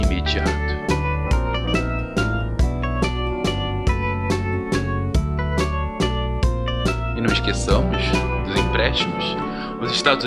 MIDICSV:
0, 0, Header, 1, 7, 480
1, 0, Start_track
1, 0, Tempo, 426439
1, 39, Time_signature, 3, 2, 24, 8
1, 11488, End_track
2, 0, Start_track
2, 0, Title_t, "Clean electric guitar"
2, 0, Program_c, 0, 27
2, 295, Note_on_c, 0, 67, 70
2, 533, Note_off_c, 0, 67, 0
2, 540, Note_on_c, 0, 69, 74
2, 976, Note_off_c, 0, 69, 0
2, 1021, Note_on_c, 0, 71, 77
2, 1493, Note_off_c, 0, 71, 0
2, 1498, Note_on_c, 0, 70, 75
2, 1734, Note_off_c, 0, 70, 0
2, 1738, Note_on_c, 0, 74, 77
2, 1871, Note_off_c, 0, 74, 0
2, 1885, Note_on_c, 0, 74, 54
2, 1960, Note_off_c, 0, 74, 0
2, 1970, Note_on_c, 0, 76, 82
2, 2449, Note_off_c, 0, 76, 0
2, 2453, Note_on_c, 0, 77, 80
2, 2780, Note_off_c, 0, 77, 0
2, 3191, Note_on_c, 0, 73, 76
2, 3420, Note_off_c, 0, 73, 0
2, 3425, Note_on_c, 0, 74, 86
2, 3896, Note_off_c, 0, 74, 0
2, 3910, Note_on_c, 0, 74, 77
2, 4381, Note_on_c, 0, 71, 88
2, 4387, Note_off_c, 0, 74, 0
2, 4856, Note_off_c, 0, 71, 0
2, 4861, Note_on_c, 0, 69, 79
2, 5343, Note_off_c, 0, 69, 0
2, 5345, Note_on_c, 0, 73, 71
2, 5667, Note_off_c, 0, 73, 0
2, 6064, Note_on_c, 0, 71, 66
2, 6298, Note_off_c, 0, 71, 0
2, 6309, Note_on_c, 0, 73, 80
2, 6777, Note_off_c, 0, 73, 0
2, 6782, Note_on_c, 0, 74, 74
2, 7217, Note_off_c, 0, 74, 0
2, 7515, Note_on_c, 0, 74, 74
2, 7741, Note_off_c, 0, 74, 0
2, 7746, Note_on_c, 0, 76, 76
2, 8180, Note_off_c, 0, 76, 0
2, 8230, Note_on_c, 0, 77, 80
2, 8662, Note_off_c, 0, 77, 0
2, 8933, Note_on_c, 0, 69, 68
2, 9150, Note_off_c, 0, 69, 0
2, 9173, Note_on_c, 0, 71, 69
2, 9644, Note_off_c, 0, 71, 0
2, 9657, Note_on_c, 0, 71, 71
2, 10129, Note_off_c, 0, 71, 0
2, 10134, Note_on_c, 0, 69, 67
2, 11282, Note_off_c, 0, 69, 0
2, 11322, Note_on_c, 0, 76, 86
2, 11488, Note_off_c, 0, 76, 0
2, 11488, End_track
3, 0, Start_track
3, 0, Title_t, "Mandolin"
3, 0, Program_c, 1, 25
3, 41, Note_on_c, 1, 64, 66
3, 509, Note_off_c, 1, 64, 0
3, 522, Note_on_c, 1, 62, 57
3, 985, Note_off_c, 1, 62, 0
3, 998, Note_on_c, 1, 62, 66
3, 1468, Note_off_c, 1, 62, 0
3, 1478, Note_on_c, 1, 72, 65
3, 1948, Note_off_c, 1, 72, 0
3, 1954, Note_on_c, 1, 70, 58
3, 2426, Note_off_c, 1, 70, 0
3, 2437, Note_on_c, 1, 70, 67
3, 2907, Note_off_c, 1, 70, 0
3, 2919, Note_on_c, 1, 64, 65
3, 3388, Note_off_c, 1, 64, 0
3, 3400, Note_on_c, 1, 62, 58
3, 3864, Note_off_c, 1, 62, 0
3, 3877, Note_on_c, 1, 62, 62
3, 4348, Note_off_c, 1, 62, 0
3, 4357, Note_on_c, 1, 69, 61
3, 4828, Note_off_c, 1, 69, 0
3, 4838, Note_on_c, 1, 66, 57
3, 5308, Note_off_c, 1, 66, 0
3, 5327, Note_on_c, 1, 66, 69
3, 5790, Note_off_c, 1, 66, 0
3, 5794, Note_on_c, 1, 64, 68
3, 6266, Note_off_c, 1, 64, 0
3, 6273, Note_on_c, 1, 62, 60
3, 6739, Note_off_c, 1, 62, 0
3, 6753, Note_on_c, 1, 62, 69
3, 7226, Note_off_c, 1, 62, 0
3, 7238, Note_on_c, 1, 72, 78
3, 7709, Note_off_c, 1, 72, 0
3, 7717, Note_on_c, 1, 70, 61
3, 8184, Note_off_c, 1, 70, 0
3, 8197, Note_on_c, 1, 70, 66
3, 8669, Note_off_c, 1, 70, 0
3, 8672, Note_on_c, 1, 64, 77
3, 9146, Note_off_c, 1, 64, 0
3, 9167, Note_on_c, 1, 62, 64
3, 9622, Note_off_c, 1, 62, 0
3, 9635, Note_on_c, 1, 62, 73
3, 10108, Note_off_c, 1, 62, 0
3, 10127, Note_on_c, 1, 69, 71
3, 10594, Note_off_c, 1, 69, 0
3, 10599, Note_on_c, 1, 66, 62
3, 11070, Note_off_c, 1, 66, 0
3, 11088, Note_on_c, 1, 66, 63
3, 11488, Note_off_c, 1, 66, 0
3, 11488, End_track
4, 0, Start_track
4, 0, Title_t, "Steel-string acoustic guitar"
4, 0, Program_c, 2, 25
4, 5804, Note_on_c, 2, 50, 67
4, 5811, Note_on_c, 2, 57, 75
4, 5812, Note_on_c, 2, 54, 84
4, 5824, Note_on_c, 2, 66, 74
4, 5830, Note_on_c, 2, 69, 86
4, 6249, Note_off_c, 2, 54, 0
4, 6263, Note_on_c, 2, 54, 43
4, 6270, Note_off_c, 2, 57, 0
4, 6280, Note_off_c, 2, 66, 0
4, 6281, Note_off_c, 2, 50, 0
4, 6283, Note_on_c, 2, 57, 50
4, 6287, Note_off_c, 2, 69, 0
4, 6293, Note_on_c, 2, 66, 48
4, 6301, Note_on_c, 2, 69, 54
4, 6742, Note_off_c, 2, 54, 0
4, 6750, Note_off_c, 2, 57, 0
4, 6756, Note_on_c, 2, 54, 53
4, 6764, Note_on_c, 2, 57, 50
4, 6766, Note_off_c, 2, 66, 0
4, 6769, Note_off_c, 2, 69, 0
4, 6778, Note_on_c, 2, 66, 54
4, 6787, Note_on_c, 2, 69, 56
4, 7227, Note_off_c, 2, 54, 0
4, 7231, Note_on_c, 2, 58, 58
4, 7239, Note_off_c, 2, 57, 0
4, 7241, Note_off_c, 2, 66, 0
4, 7243, Note_on_c, 2, 60, 62
4, 7246, Note_on_c, 2, 65, 85
4, 7252, Note_off_c, 2, 69, 0
4, 7260, Note_on_c, 2, 70, 83
4, 7695, Note_off_c, 2, 58, 0
4, 7709, Note_on_c, 2, 58, 43
4, 7713, Note_off_c, 2, 60, 0
4, 7715, Note_off_c, 2, 65, 0
4, 7727, Note_on_c, 2, 60, 48
4, 7729, Note_off_c, 2, 70, 0
4, 7729, Note_on_c, 2, 65, 51
4, 7745, Note_on_c, 2, 70, 60
4, 7934, Note_off_c, 2, 70, 0
4, 7948, Note_on_c, 2, 70, 40
4, 7950, Note_off_c, 2, 65, 0
4, 7954, Note_off_c, 2, 58, 0
4, 7963, Note_off_c, 2, 60, 0
4, 7963, Note_on_c, 2, 65, 40
4, 7984, Note_on_c, 2, 60, 36
4, 8189, Note_on_c, 2, 58, 53
4, 8193, Note_off_c, 2, 60, 0
4, 8193, Note_off_c, 2, 70, 0
4, 8198, Note_off_c, 2, 65, 0
4, 8207, Note_on_c, 2, 60, 61
4, 8211, Note_on_c, 2, 65, 50
4, 8225, Note_on_c, 2, 70, 54
4, 8409, Note_off_c, 2, 70, 0
4, 8423, Note_on_c, 2, 70, 47
4, 8428, Note_off_c, 2, 65, 0
4, 8434, Note_off_c, 2, 58, 0
4, 8442, Note_on_c, 2, 65, 31
4, 8443, Note_off_c, 2, 60, 0
4, 8462, Note_on_c, 2, 60, 35
4, 8669, Note_on_c, 2, 47, 68
4, 8671, Note_off_c, 2, 70, 0
4, 8677, Note_off_c, 2, 60, 0
4, 8680, Note_off_c, 2, 65, 0
4, 8681, Note_on_c, 2, 54, 72
4, 8681, Note_on_c, 2, 59, 69
4, 8684, Note_on_c, 2, 62, 82
4, 8692, Note_on_c, 2, 66, 81
4, 9139, Note_off_c, 2, 54, 0
4, 9143, Note_off_c, 2, 59, 0
4, 9143, Note_on_c, 2, 54, 51
4, 9154, Note_off_c, 2, 47, 0
4, 9157, Note_on_c, 2, 59, 49
4, 9162, Note_off_c, 2, 62, 0
4, 9175, Note_off_c, 2, 66, 0
4, 9176, Note_on_c, 2, 62, 54
4, 9180, Note_on_c, 2, 66, 53
4, 9618, Note_off_c, 2, 54, 0
4, 9632, Note_on_c, 2, 54, 47
4, 9633, Note_off_c, 2, 59, 0
4, 9646, Note_on_c, 2, 59, 58
4, 9648, Note_off_c, 2, 62, 0
4, 9650, Note_off_c, 2, 66, 0
4, 9660, Note_on_c, 2, 62, 57
4, 9667, Note_on_c, 2, 66, 67
4, 9862, Note_off_c, 2, 66, 0
4, 9876, Note_off_c, 2, 54, 0
4, 9876, Note_on_c, 2, 66, 42
4, 9878, Note_off_c, 2, 62, 0
4, 9883, Note_off_c, 2, 59, 0
4, 9891, Note_on_c, 2, 62, 37
4, 9904, Note_on_c, 2, 59, 37
4, 10109, Note_on_c, 2, 42, 71
4, 10118, Note_off_c, 2, 66, 0
4, 10119, Note_on_c, 2, 49, 70
4, 10123, Note_off_c, 2, 59, 0
4, 10123, Note_on_c, 2, 54, 78
4, 10126, Note_off_c, 2, 62, 0
4, 10127, Note_on_c, 2, 57, 64
4, 10131, Note_on_c, 2, 61, 76
4, 10136, Note_on_c, 2, 66, 77
4, 10586, Note_off_c, 2, 54, 0
4, 10595, Note_off_c, 2, 42, 0
4, 10600, Note_off_c, 2, 49, 0
4, 10600, Note_off_c, 2, 57, 0
4, 10600, Note_on_c, 2, 54, 54
4, 10606, Note_off_c, 2, 61, 0
4, 10608, Note_off_c, 2, 66, 0
4, 10613, Note_on_c, 2, 57, 50
4, 10621, Note_on_c, 2, 61, 52
4, 10629, Note_on_c, 2, 66, 50
4, 11066, Note_off_c, 2, 54, 0
4, 11078, Note_off_c, 2, 57, 0
4, 11080, Note_on_c, 2, 54, 55
4, 11091, Note_off_c, 2, 61, 0
4, 11091, Note_on_c, 2, 57, 58
4, 11095, Note_off_c, 2, 66, 0
4, 11106, Note_on_c, 2, 61, 63
4, 11116, Note_on_c, 2, 66, 74
4, 11304, Note_off_c, 2, 66, 0
4, 11314, Note_off_c, 2, 61, 0
4, 11318, Note_on_c, 2, 66, 46
4, 11320, Note_off_c, 2, 54, 0
4, 11326, Note_off_c, 2, 57, 0
4, 11327, Note_on_c, 2, 61, 44
4, 11339, Note_on_c, 2, 57, 41
4, 11354, Note_on_c, 2, 54, 38
4, 11488, Note_off_c, 2, 54, 0
4, 11488, Note_off_c, 2, 57, 0
4, 11488, Note_off_c, 2, 61, 0
4, 11488, Note_off_c, 2, 66, 0
4, 11488, End_track
5, 0, Start_track
5, 0, Title_t, "Steel-string acoustic guitar"
5, 0, Program_c, 3, 25
5, 42, Note_on_c, 3, 50, 55
5, 51, Note_on_c, 3, 57, 47
5, 64, Note_on_c, 3, 62, 50
5, 71, Note_on_c, 3, 66, 55
5, 531, Note_on_c, 3, 54, 49
5, 760, Note_off_c, 3, 66, 0
5, 773, Note_on_c, 3, 66, 52
5, 1018, Note_on_c, 3, 45, 49
5, 1450, Note_off_c, 3, 50, 0
5, 1455, Note_off_c, 3, 54, 0
5, 1459, Note_off_c, 3, 45, 0
5, 1461, Note_off_c, 3, 62, 0
5, 1483, Note_off_c, 3, 57, 0
5, 1485, Note_off_c, 3, 66, 0
5, 1500, Note_on_c, 3, 46, 64
5, 1510, Note_on_c, 3, 65, 46
5, 1980, Note_on_c, 3, 60, 52
5, 2237, Note_on_c, 3, 70, 59
5, 2448, Note_off_c, 3, 46, 0
5, 2466, Note_on_c, 3, 45, 48
5, 2692, Note_off_c, 3, 45, 0
5, 2702, Note_on_c, 3, 46, 52
5, 2899, Note_off_c, 3, 60, 0
5, 2904, Note_off_c, 3, 65, 0
5, 2908, Note_off_c, 3, 70, 0
5, 2929, Note_off_c, 3, 46, 0
5, 2938, Note_on_c, 3, 47, 62
5, 2951, Note_on_c, 3, 59, 55
5, 2956, Note_on_c, 3, 62, 48
5, 2964, Note_on_c, 3, 66, 50
5, 3415, Note_on_c, 3, 54, 56
5, 3672, Note_off_c, 3, 66, 0
5, 3676, Note_on_c, 3, 66, 60
5, 3888, Note_off_c, 3, 47, 0
5, 3889, Note_on_c, 3, 42, 45
5, 4346, Note_off_c, 3, 59, 0
5, 4347, Note_off_c, 3, 62, 0
5, 4352, Note_off_c, 3, 42, 0
5, 4366, Note_on_c, 3, 42, 59
5, 4371, Note_on_c, 3, 57, 50
5, 4380, Note_on_c, 3, 61, 48
5, 4384, Note_off_c, 3, 66, 0
5, 4388, Note_on_c, 3, 69, 51
5, 4841, Note_off_c, 3, 54, 0
5, 4845, Note_on_c, 3, 54, 54
5, 5082, Note_off_c, 3, 61, 0
5, 5096, Note_on_c, 3, 61, 56
5, 5320, Note_on_c, 3, 49, 51
5, 5770, Note_off_c, 3, 49, 0
5, 5773, Note_off_c, 3, 54, 0
5, 5784, Note_off_c, 3, 69, 0
5, 5802, Note_off_c, 3, 42, 0
5, 5807, Note_off_c, 3, 61, 0
5, 7245, Note_off_c, 3, 57, 0
5, 11488, End_track
6, 0, Start_track
6, 0, Title_t, "Fingered electric bass"
6, 0, Program_c, 4, 33
6, 40, Note_on_c, 4, 38, 84
6, 827, Note_off_c, 4, 38, 0
6, 997, Note_on_c, 4, 38, 76
6, 1391, Note_off_c, 4, 38, 0
6, 1475, Note_on_c, 4, 34, 83
6, 2264, Note_off_c, 4, 34, 0
6, 2446, Note_on_c, 4, 33, 85
6, 2837, Note_off_c, 4, 33, 0
6, 2920, Note_on_c, 4, 35, 89
6, 3707, Note_off_c, 4, 35, 0
6, 3886, Note_on_c, 4, 31, 72
6, 4276, Note_off_c, 4, 31, 0
6, 4352, Note_on_c, 4, 30, 85
6, 5143, Note_off_c, 4, 30, 0
6, 5326, Note_on_c, 4, 30, 85
6, 5717, Note_off_c, 4, 30, 0
6, 5797, Note_on_c, 4, 38, 78
6, 6586, Note_off_c, 4, 38, 0
6, 6770, Note_on_c, 4, 35, 80
6, 7159, Note_off_c, 4, 35, 0
6, 7238, Note_on_c, 4, 34, 93
6, 8027, Note_off_c, 4, 34, 0
6, 8198, Note_on_c, 4, 34, 83
6, 8593, Note_off_c, 4, 34, 0
6, 8681, Note_on_c, 4, 35, 89
6, 9470, Note_off_c, 4, 35, 0
6, 9640, Note_on_c, 4, 35, 84
6, 10034, Note_off_c, 4, 35, 0
6, 11488, End_track
7, 0, Start_track
7, 0, Title_t, "Drums"
7, 32, Note_on_c, 9, 42, 51
7, 36, Note_on_c, 9, 36, 83
7, 145, Note_off_c, 9, 42, 0
7, 149, Note_off_c, 9, 36, 0
7, 512, Note_on_c, 9, 38, 75
7, 512, Note_on_c, 9, 42, 49
7, 625, Note_off_c, 9, 38, 0
7, 625, Note_off_c, 9, 42, 0
7, 995, Note_on_c, 9, 38, 65
7, 995, Note_on_c, 9, 42, 49
7, 1107, Note_off_c, 9, 38, 0
7, 1107, Note_off_c, 9, 42, 0
7, 1474, Note_on_c, 9, 42, 57
7, 1475, Note_on_c, 9, 36, 91
7, 1586, Note_off_c, 9, 42, 0
7, 1588, Note_off_c, 9, 36, 0
7, 1955, Note_on_c, 9, 38, 64
7, 1955, Note_on_c, 9, 42, 49
7, 2068, Note_off_c, 9, 38, 0
7, 2068, Note_off_c, 9, 42, 0
7, 2437, Note_on_c, 9, 38, 72
7, 2437, Note_on_c, 9, 42, 49
7, 2549, Note_off_c, 9, 38, 0
7, 2549, Note_off_c, 9, 42, 0
7, 2919, Note_on_c, 9, 36, 88
7, 2925, Note_on_c, 9, 42, 50
7, 3031, Note_off_c, 9, 36, 0
7, 3038, Note_off_c, 9, 42, 0
7, 3401, Note_on_c, 9, 38, 77
7, 3401, Note_on_c, 9, 42, 47
7, 3514, Note_off_c, 9, 38, 0
7, 3514, Note_off_c, 9, 42, 0
7, 3875, Note_on_c, 9, 38, 65
7, 3875, Note_on_c, 9, 42, 54
7, 3987, Note_off_c, 9, 38, 0
7, 3987, Note_off_c, 9, 42, 0
7, 4354, Note_on_c, 9, 42, 48
7, 4355, Note_on_c, 9, 36, 98
7, 4467, Note_off_c, 9, 36, 0
7, 4467, Note_off_c, 9, 42, 0
7, 4838, Note_on_c, 9, 38, 74
7, 4838, Note_on_c, 9, 42, 54
7, 4951, Note_off_c, 9, 38, 0
7, 4951, Note_off_c, 9, 42, 0
7, 5312, Note_on_c, 9, 38, 73
7, 5312, Note_on_c, 9, 42, 53
7, 5424, Note_off_c, 9, 38, 0
7, 5424, Note_off_c, 9, 42, 0
7, 5787, Note_on_c, 9, 42, 50
7, 5792, Note_on_c, 9, 36, 90
7, 5900, Note_off_c, 9, 42, 0
7, 5905, Note_off_c, 9, 36, 0
7, 6277, Note_on_c, 9, 38, 61
7, 6277, Note_on_c, 9, 42, 50
7, 6389, Note_off_c, 9, 38, 0
7, 6389, Note_off_c, 9, 42, 0
7, 6752, Note_on_c, 9, 38, 67
7, 6752, Note_on_c, 9, 42, 43
7, 6864, Note_off_c, 9, 38, 0
7, 6864, Note_off_c, 9, 42, 0
7, 7235, Note_on_c, 9, 36, 92
7, 7238, Note_on_c, 9, 42, 55
7, 7348, Note_off_c, 9, 36, 0
7, 7350, Note_off_c, 9, 42, 0
7, 7714, Note_on_c, 9, 38, 74
7, 7714, Note_on_c, 9, 42, 51
7, 7826, Note_off_c, 9, 38, 0
7, 7826, Note_off_c, 9, 42, 0
7, 8193, Note_on_c, 9, 38, 73
7, 8193, Note_on_c, 9, 42, 53
7, 8305, Note_off_c, 9, 38, 0
7, 8305, Note_off_c, 9, 42, 0
7, 8674, Note_on_c, 9, 42, 52
7, 8675, Note_on_c, 9, 36, 84
7, 8786, Note_off_c, 9, 42, 0
7, 8788, Note_off_c, 9, 36, 0
7, 9152, Note_on_c, 9, 38, 73
7, 9152, Note_on_c, 9, 42, 51
7, 9265, Note_off_c, 9, 38, 0
7, 9265, Note_off_c, 9, 42, 0
7, 9633, Note_on_c, 9, 38, 73
7, 9633, Note_on_c, 9, 42, 55
7, 9746, Note_off_c, 9, 38, 0
7, 9746, Note_off_c, 9, 42, 0
7, 11488, End_track
0, 0, End_of_file